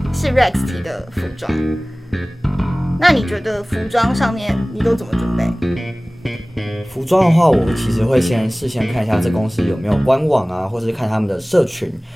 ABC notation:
X:1
M:4/4
L:1/16
Q:"Swing 16ths" 1/4=94
K:F
V:1 name="Slap bass" clef=bass
F,,,3 C,, F,, z2 F,, z _E,,2 z2 F,, z ^F,,, | F,,,3 C,, F,, z2 F,, z C,,2 z C,, z =B,,, z | B,,,3 F,, B,, z2 B,, z _A,,2 z2 B,, z =B,,, | B,,,3 F,, B,, z2 B,, z F,,2 z F,, z _D,, z |]